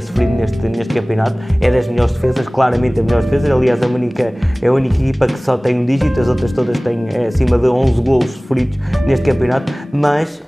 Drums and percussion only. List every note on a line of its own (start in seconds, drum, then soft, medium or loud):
0.03 shaker soft
0.16 kick loud
0.16 closed hi-hat medium
0.16 shaker medium
0.53 closed hi-hat medium
0.53 shaker medium
0.74 closed hi-hat soft
0.74 shaker soft
0.90 snare loud
0.90 closed hi-hat medium
0.90 shaker medium
1.26 closed hi-hat medium
1.26 shaker soft
1.49 kick medium
1.49 shaker soft
1.62 kick medium
1.62 closed hi-hat medium
1.62 shaker medium
1.98 kick medium
1.98 shaker soft
2.02 closed hi-hat medium
2.36 snare loud
2.36 closed hi-hat medium
2.36 shaker medium
2.72 closed hi-hat medium
2.72 shaker soft
2.95 shaker soft
3.08 kick loud
3.08 closed hi-hat medium
3.08 shaker medium
3.45 closed hi-hat medium
3.45 shaker soft
3.67 snare soft
3.67 closed hi-hat medium
3.81 snare loud
3.81 closed hi-hat medium
3.81 shaker medium
4.18 closed hi-hat medium
4.18 shaker medium
4.42 kick medium
4.55 closed hi-hat medium
4.55 shaker medium
4.90 kick loud
4.90 shaker soft
4.95 closed hi-hat medium
5.14 closed hi-hat medium
5.28 snare loud
5.28 closed hi-hat medium
5.28 shaker medium
5.65 closed hi-hat medium
5.65 shaker soft
6.01 kick loud
6.01 closed hi-hat medium
6.01 shaker medium
6.37 closed hi-hat medium
6.37 shaker medium
6.59 snare soft
6.59 closed hi-hat soft
6.74 snare loud
6.74 closed hi-hat medium
6.74 shaker medium
7.11 closed hi-hat medium
7.11 shaker medium
7.35 kick medium
7.47 kick medium
7.47 closed hi-hat medium
7.47 shaker medium
7.83 kick medium
7.83 shaker soft
7.87 closed hi-hat medium
8.06 closed hi-hat soft
8.21 snare loud
8.21 closed hi-hat medium
8.21 shaker medium
8.57 closed hi-hat medium
8.57 shaker soft
8.93 kick loud
8.93 closed hi-hat medium
8.93 shaker medium
9.30 closed hi-hat medium
9.30 shaker soft
9.51 snare soft
9.51 closed hi-hat soft
9.67 snare loud
9.67 closed hi-hat medium
9.67 shaker medium
10.03 closed hi-hat medium
10.03 shaker medium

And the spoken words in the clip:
sofrido neste, neste campeonato, é das melhores defesas, claramente a melhores defesas, aliás a única, a única equipa que só tem um dígito, as outras todas têm é, acima de 11 golos sofridos neste campeonato, mas